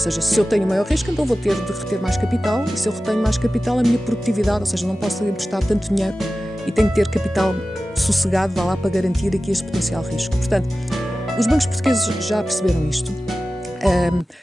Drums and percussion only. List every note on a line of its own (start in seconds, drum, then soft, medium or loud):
0.10 closed hi-hat medium
0.32 snare loud
0.32 closed hi-hat medium
0.69 closed hi-hat medium
0.91 kick loud
0.91 crash loud
1.28 closed hi-hat medium
1.50 snare loud
1.50 closed hi-hat medium
1.87 closed hi-hat medium
2.08 kick loud
2.08 closed hi-hat medium
2.46 closed hi-hat medium
2.67 snare loud
2.67 closed hi-hat medium
3.05 closed hi-hat medium
3.26 kick loud
3.26 closed hi-hat medium
3.63 closed hi-hat medium
3.84 snare loud
3.84 closed hi-hat medium
4.22 closed hi-hat medium
4.44 kick loud
4.44 closed hi-hat medium
4.81 closed hi-hat medium
5.02 snare loud
5.02 closed hi-hat medium
5.40 closed hi-hat medium
5.61 kick loud
5.61 closed hi-hat medium
5.99 closed hi-hat medium
6.20 snare loud
6.20 closed hi-hat medium
6.58 closed hi-hat medium
6.79 kick loud
6.79 closed hi-hat medium
7.17 closed hi-hat medium
7.38 snare loud
7.38 closed hi-hat medium
7.76 closed hi-hat medium
7.97 kick loud
7.97 closed hi-hat medium
8.35 closed hi-hat medium
8.56 snare loud
8.56 closed hi-hat medium
8.94 closed hi-hat medium
9.15 kick loud
9.15 closed hi-hat medium
9.53 closed hi-hat medium
9.74 snare loud
9.74 closed hi-hat medium
10.11 closed hi-hat medium
10.32 kick loud
10.32 closed hi-hat medium
10.70 closed hi-hat medium
10.92 snare loud
10.92 closed hi-hat medium
11.29 closed hi-hat medium
11.50 kick loud
11.50 closed hi-hat medium
11.89 closed hi-hat medium
12.10 snare loud
12.10 closed hi-hat medium
12.47 closed hi-hat medium
12.68 kick loud
12.68 closed hi-hat medium
13.07 closed hi-hat medium
13.28 snare loud
13.28 closed hi-hat medium
13.66 closed hi-hat medium
13.87 kick loud
13.87 closed hi-hat medium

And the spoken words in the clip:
seja, se eu tenho maior risco, então vou ter de reter mais capital, e se eu retenho mais capital, a minha produtividade, ou seja, não posso emprestar tanto dinheiro e tenho de ter capital sossegado, vá lá para garantir aqui este potencial risco. Portanto, os bancos portugueses já perceberam isto. Um,